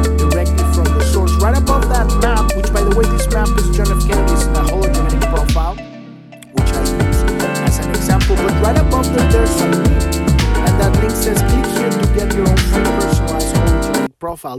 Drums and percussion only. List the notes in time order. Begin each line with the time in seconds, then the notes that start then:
0.04 shaker
0.19 high agogo, shaker
0.31 shaker
0.46 shaker
0.58 high agogo, low woodblock, shaker
0.73 shaker
0.85 cross-stick, high agogo, shaker
1.00 cross-stick, shaker
1.13 shaker
1.27 high agogo, shaker
1.40 shaker
1.55 shaker
1.67 high agogo, shaker
1.82 cross-stick, shaker
1.94 shaker
2.09 high agogo, shaker
2.22 shaker
2.37 high agogo, shaker
2.49 shaker
2.64 cross-stick, shaker
2.76 high agogo, low woodblock, shaker
2.91 cross-stick, shaker
3.03 cross-stick, high agogo, shaker
3.18 shaker
3.31 shaker
3.45 high agogo, shaker
3.58 cross-stick, shaker
3.73 shaker
3.85 high agogo, shaker
4.00 shaker
4.12 cross-stick, shaker
4.27 high agogo, shaker
4.40 shaker
4.55 high agogo, shaker
4.67 shaker
4.82 shaker
4.94 high agogo, low woodblock, shaker
5.10 shaker
5.22 cross-stick, high agogo, shaker
5.36 cross-stick, shaker
5.49 kick, snare
6.58 kick, shaker
6.73 shaker
6.85 shaker
7.00 cross-stick, shaker
7.13 kick, shaker
7.28 cross-stick, shaker
7.40 cross-stick, shaker
7.55 shaker
7.67 kick, shaker
7.82 shaker
7.94 cross-stick, shaker
8.09 shaker
8.22 kick, clap, shaker
8.37 shaker
8.49 cross-stick, shaker
8.64 shaker
8.76 kick, shaker
8.91 shaker
9.03 shaker
9.18 shaker
9.31 kick, shaker
9.46 shaker
9.58 shaker
9.72 cross-stick, shaker
9.85 kick, shaker
10.00 shaker
10.12 shaker
10.28 shaker
10.40 kick, clap, shaker
10.55 cross-stick, shaker
10.67 shaker
10.82 shaker
10.94 kick, shaker
11.09 shaker
11.22 shaker
11.36 cross-stick, shaker
11.49 kick, shaker
11.64 cross-stick, shaker
11.76 cross-stick, shaker
11.91 shaker
12.03 kick, shaker
12.18 shaker
12.30 cross-stick, shaker
12.46 shaker
12.58 kick, clap, shaker
12.73 shaker
12.85 cross-stick, shaker
13.00 shaker
13.13 kick, shaker
13.28 shaker
13.40 shaker
13.55 shaker
13.67 kick, shaker
13.82 shaker
13.94 cross-stick, shaker